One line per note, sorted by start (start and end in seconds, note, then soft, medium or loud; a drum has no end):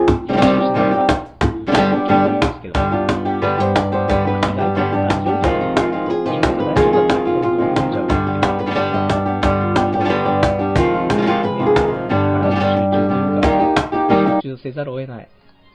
0.08 muted nylon-string guitar stroke medium
0.08 cajon bass medium
0.08 cajon slap soft
0.29 0.32 G3 medium
0.29 0.32 C4 soft
0.29 0.33 D#4 medium
0.33 0.36 D#3 soft
0.33 0.36 G3 soft
0.33 0.37 C4 soft
0.33 0.37 D#4 medium
0.33 0.37 G4 soft
0.37 0.41 D#3 medium
0.37 0.41 G3 medium
0.37 0.41 C4 medium
0.37 0.42 D#4 medium
0.37 0.42 G4 medium
0.42 0.58 C3 medium
0.42 0.58 D#3 medium
0.42 0.58 G3 medium
0.42 0.58 C4 medium
0.42 0.58 D#4 medium
0.42 0.57 G4 medium
0.42 cajon slap medium
0.58 0.75 G3 soft
0.58 0.75 C4 soft
0.58 0.75 D#4 medium
0.58 0.74 G4 soft
0.74 0.91 C3 medium
0.74 0.91 D#3 medium
0.74 0.91 G3 medium
0.74 0.92 C4 medium
0.74 0.92 D#4 medium
0.74 0.90 G4 medium
0.91 1.08 G3 soft
0.91 1.08 C4 soft
0.91 1.09 D#4 soft
0.91 1.07 G4 soft
0.91 cajon slap soft
1.09 muted nylon-string guitar stroke medium
1.09 cajon bass medium
1.09 cajon slap medium
1.25 cajon slap soft
1.41 muted nylon-string guitar stroke medium
1.41 cajon bass medium
1.41 cajon slap soft
1.67 1.70 D3 soft
1.67 1.71 G3 soft
1.67 1.71 B3 soft
1.67 1.71 D4 soft
1.67 1.71 G4 soft
1.71 1.75 D3 medium
1.71 1.75 G3 medium
1.71 1.76 B3 medium
1.71 1.76 D4 medium
1.71 1.76 G4 medium
1.71 cajon slap loud
1.76 1.92 G2 medium
1.76 1.92 D3 medium
1.76 1.92 G3 medium
1.76 1.92 B3 medium
1.76 1.92 D4 medium
1.76 1.91 G4 medium
1.92 2.08 G3 soft
1.92 2.08 B3 soft
1.92 2.08 D4 soft
1.92 2.08 G4 soft
2.08 2.24 G2 medium
2.08 2.25 D3 medium
2.08 2.25 G3 medium
2.08 2.25 B3 medium
2.08 2.24 D4 medium
2.08 2.23 G4 medium
2.25 2.41 G3 soft
2.25 2.41 B3 soft
2.25 2.41 D4 soft
2.25 2.41 G4 soft
2.41 muted nylon-string guitar stroke medium
2.41 cajon bass medium
2.41 cajon slap loud
2.74 2.91 G2 soft
2.74 2.91 D3 medium
2.74 2.91 G3 medium
2.74 2.92 B3 medium
2.74 2.91 D4 medium
2.74 2.90 G4 medium
2.74 cajon bass medium
2.74 cajon slap soft
2.92 3.08 G3 soft
2.92 3.08 B3 soft
2.92 3.08 D4 soft
2.92 3.43 F4 medium
2.92 3.08 G4 soft
3.08 4.07 B3 medium
3.08 3.24 G4 medium
3.08 muted nylon-string guitar stroke medium
3.08 cajon slap medium
3.25 3.41 G3 soft
3.25 3.41 B3 soft
3.25 3.42 D4 soft
3.25 3.41 G4 soft
3.42 3.58 G2 medium
3.42 3.58 D3 medium
3.42 3.58 G3 medium
3.42 3.59 B3 medium
3.42 3.58 D4 medium
3.42 3.57 G4 medium
3.42 3.92 B4 medium
3.58 4.07 G2 medium
3.58 3.75 G3 soft
3.58 3.75 B3 soft
3.58 3.75 D4 soft
3.58 3.75 G4 soft
3.58 3.76 C5 medium
3.76 3.92 D5 medium
3.76 muted nylon-string guitar stroke medium
3.76 cajon slap medium
3.92 4.08 G3 soft
3.92 4.08 B3 soft
3.92 4.09 D4 soft
3.92 4.08 G4 soft
3.92 4.09 C5 medium
3.92 cajon slap soft
4.08 4.25 G2 medium
4.08 4.25 D3 medium
4.08 4.25 G3 medium
4.08 4.25 B3 medium
4.08 4.25 D4 medium
4.08 4.24 G4 medium
4.08 4.26 B4 loud
4.08 cajon bass medium
4.08 cajon slap soft
4.25 4.41 G3 soft
4.25 4.41 B3 soft
4.25 4.42 D4 soft
4.25 4.42 G4 soft
4.25 4.93 B4 medium
4.42 5.41 B3 medium
4.42 muted nylon-string guitar stroke soft
4.42 cajon slap medium
4.58 4.75 G3 soft
4.58 4.76 B3 soft
4.58 4.75 D4 soft
4.58 4.75 G4 soft
4.75 4.92 G2 medium
4.75 4.92 D3 medium
4.75 4.92 G3 medium
4.75 4.93 B3 medium
4.75 4.92 D4 medium
4.75 4.91 G4 medium
4.92 5.43 G2 medium
4.92 5.09 G3 soft
4.92 5.08 B3 soft
4.92 5.09 D4 soft
4.92 5.09 G4 soft
4.92 cajon slap soft
5.09 5.43 D4 soft
5.09 muted nylon-string guitar stroke soft
5.09 cajon slap medium
5.26 5.43 G3 soft
5.26 5.43 B3 soft
5.26 5.43 D4 soft
5.26 5.42 G4 soft
5.26 cajon slap soft
5.42 5.76 F2 medium
5.42 5.76 C3 medium
5.42 5.75 D#3 medium
5.42 6.74 F3 medium
5.42 5.76 G#3 medium
5.42 5.76 C4 medium
5.42 5.77 F4 medium
5.42 cajon bass medium
5.42 cajon slap soft
5.61 5.77 D#4 medium
5.76 5.92 D#3 soft
5.76 5.93 G#3 soft
5.76 5.92 C4 soft
5.76 5.91 F4 soft
5.76 cajon slap medium
5.92 6.09 D#3 soft
5.92 6.09 G#3 soft
5.92 6.09 C4 soft
5.92 6.09 F4 soft
6.06 6.10 B4 medium
6.06 muted nylon-string guitar stroke soft
6.10 6.26 G#4 loud
6.25 6.76 C3 medium
6.25 6.43 D#3 soft
6.25 6.43 G#3 soft
6.25 6.42 C4 soft
6.25 6.41 F4 soft
6.25 6.43 B4 medium
6.42 6.75 D#3 soft
6.42 6.76 G#3 soft
6.42 6.76 C4 soft
6.42 6.75 F4 soft
6.42 6.59 C5 medium
6.42 cajon bass medium
6.42 cajon slap medium
6.60 6.76 B4 medium
6.75 7.09 F2 medium
6.75 7.09 C3 medium
6.75 7.07 D#3 medium
6.75 7.91 F3 medium
6.75 7.08 G#3 medium
6.75 7.09 C4 medium
6.75 7.09 F4 medium
6.75 6.92 G#4 medium
6.75 cajon bass medium
6.93 7.60 G#4 medium
7.08 7.25 D#3 soft
7.08 7.25 G#3 soft
7.08 7.25 C4 soft
7.08 7.24 F4 soft
7.08 cajon slap medium
7.25 7.42 D#3 soft
7.25 7.42 G#3 soft
7.25 7.42 C4 soft
7.25 7.42 F4 soft
7.42 8.10 F4 medium
7.42 muted nylon-string guitar stroke soft
7.58 7.75 C3 medium
7.58 7.76 D#3 soft
7.58 7.76 G#3 soft
7.58 7.75 C4 soft
7.58 7.74 F4 soft
7.76 8.09 D#3 soft
7.76 8.09 G#3 soft
7.76 8.09 C4 soft
7.76 8.09 F4 soft
7.76 cajon slap medium
7.92 8.09 F3 medium
7.92 cajon slap soft
8.08 8.42 G2 medium
8.08 8.42 D3 medium
8.08 8.42 G3 medium
8.08 8.43 B3 medium
8.08 8.43 D4 medium
8.08 8.42 G4 medium
8.08 cajon bass medium
8.08 cajon slap soft
8.27 8.42 G4 medium
8.42 8.58 G3 soft
8.42 8.58 B3 soft
8.42 8.58 D4 soft
8.42 8.58 G4 soft
8.42 8.59 B4 medium
8.42 cajon slap medium
8.59 8.75 B4 medium
8.59 muted nylon-string guitar stroke soft
8.66 8.69 D3 soft
8.66 8.70 G3 soft
8.66 8.70 B3 soft
8.66 8.70 D4 soft
8.66 8.71 G4 soft
8.70 8.74 D3 soft
8.70 8.74 G3 soft
8.70 8.74 B3 medium
8.70 8.75 D4 medium
8.70 8.75 G4 medium
8.75 9.08 G2 medium
8.75 9.08 D3 medium
8.75 9.07 G3 medium
8.75 9.08 B3 medium
8.75 9.09 D4 medium
8.75 9.09 G4 medium
8.75 8.93 D5 medium
8.92 9.41 G2 medium
8.92 9.10 D#5 medium
8.92 cajon slap soft
9.08 9.25 G3 soft
9.08 9.26 B3 soft
9.08 9.25 D4 soft
9.08 9.24 G4 soft
9.08 cajon slap medium
9.26 9.42 G3 soft
9.26 9.42 B3 soft
9.26 9.42 D4 soft
9.26 9.42 G4 soft
9.26 cajon slap soft
9.42 9.75 G2 medium
9.42 9.75 D3 medium
9.42 9.76 G3 medium
9.42 9.76 B3 medium
9.42 9.75 D4 medium
9.42 9.74 G4 medium
9.42 cajon bass medium
9.42 cajon slap soft
9.60 10.10 F4 medium
9.75 9.92 G3 soft
9.75 9.92 B3 soft
9.75 9.92 D4 soft
9.75 9.92 G4 soft
9.75 cajon slap medium
9.92 10.25 G4 medium
9.92 muted nylon-string guitar stroke soft
10.00 10.03 D3 soft
10.00 10.04 G3 soft
10.00 10.04 B3 soft
10.00 10.04 D4 soft
10.00 10.04 G4 soft
10.04 10.08 D3 soft
10.04 10.08 G3 soft
10.04 10.09 B3 medium
10.04 10.08 D4 medium
10.04 10.09 G4 medium
10.09 10.42 G2 medium
10.09 10.42 D3 medium
10.09 10.41 G3 medium
10.09 10.42 B3 medium
10.09 10.42 D4 medium
10.09 10.42 G4 medium
10.09 10.60 B4 medium
10.26 10.76 G2 medium
10.26 10.76 D5 medium
10.43 10.59 G3 soft
10.43 10.59 B3 soft
10.43 10.59 D4 soft
10.43 10.58 G4 soft
10.43 cajon bass medium
10.43 cajon slap medium
10.59 10.76 G3 soft
10.59 10.76 B3 soft
10.59 10.76 D4 soft
10.59 10.75 G4 soft
10.76 11.09 F2 medium
10.76 11.09 C3 medium
10.76 11.09 D#3 medium
10.76 11.75 F3 medium
10.76 11.10 G#3 medium
10.76 11.09 C4 medium
10.76 11.09 F4 medium
10.76 cajon bass medium
10.94 11.44 F4 medium
11.10 11.16 D#3 soft
11.10 11.17 G#3 soft
11.10 11.17 C4 soft
11.10 11.17 F4 soft
11.10 11.27 G4 medium
11.10 cajon slap medium
11.17 11.21 C3 soft
11.17 11.21 D#3 soft
11.17 11.21 G#3 soft
11.17 11.21 C4 soft
11.17 11.21 F4 soft
11.22 11.25 C3 soft
11.22 11.25 D#3 soft
11.22 11.26 G#3 medium
11.22 11.26 C4 medium
11.22 11.26 F4 medium
11.26 11.42 F2 medium
11.26 11.42 C3 medium
11.26 11.42 D#3 medium
11.26 11.42 G#3 medium
11.26 11.42 C4 medium
11.26 11.43 F4 medium
11.26 11.44 G4 medium
11.43 11.94 B4 medium
11.43 muted nylon-string guitar stroke medium
11.59 12.07 C3 medium
11.59 11.75 D#3 soft
11.59 11.76 G#3 soft
11.59 11.76 C4 soft
11.59 12.08 D#4 soft
11.59 11.76 F4 soft
11.66 11.88 G#4 medium
11.76 12.09 D#3 soft
11.76 12.09 G#3 soft
11.76 12.10 C4 soft
11.76 12.10 F4 soft
11.76 cajon bass medium
11.76 cajon slap medium
11.88 12.10 F4 medium
11.93 12.10 F3 medium
11.93 cajon slap soft
12.09 12.42 G2 medium
12.09 12.42 D3 medium
12.09 12.43 G3 medium
12.09 12.43 B3 medium
12.09 12.42 D4 medium
12.09 12.41 G4 medium
12.42 12.50 G3 soft
12.42 12.50 B3 soft
12.42 12.50 D4 soft
12.42 12.51 G4 soft
12.51 12.54 D3 soft
12.51 12.55 G3 soft
12.51 12.55 B3 soft
12.51 12.55 D4 soft
12.51 12.55 G4 soft
12.56 12.59 D3 soft
12.56 12.59 G3 medium
12.56 12.59 B3 medium
12.56 12.60 D4 medium
12.56 12.60 G4 medium
12.60 12.75 G2 medium
12.60 12.75 D3 medium
12.60 12.76 G3 medium
12.60 12.76 B3 medium
12.60 12.76 D4 medium
12.60 12.76 G4 medium
12.76 muted nylon-string guitar stroke medium
12.92 13.09 D3 medium
12.92 13.08 G3 soft
12.92 13.08 B3 soft
12.92 13.09 D4 soft
12.92 13.09 G4 soft
13.09 13.26 C3 medium
13.09 13.42 G3 soft
13.09 13.42 B3 soft
13.09 13.43 D4 soft
13.09 13.43 G4 soft
13.27 13.43 D3 medium
13.42 13.58 D#3 medium
13.42 13.60 G3 medium
13.42 13.59 A#3 medium
13.42 13.59 D#4 medium
13.42 13.58 G4 medium
13.42 cajon bass medium
13.42 cajon slap soft
13.59 13.75 A#3 soft
13.59 13.76 D#4 soft
13.59 13.76 G4 soft
13.76 muted nylon-string guitar stroke medium
13.76 cajon slap loud
13.92 14.08 A#3 soft
13.92 14.09 D#4 soft
13.92 14.09 G4 soft
14.09 14.25 D#3 medium
14.09 14.26 G3 medium
14.09 14.26 A#3 medium
14.09 14.26 D#4 medium
14.09 14.24 G4 medium
14.26 14.41 A#3 soft
14.26 14.41 D#4 soft
14.26 14.41 G4 soft
14.26 cajon slap soft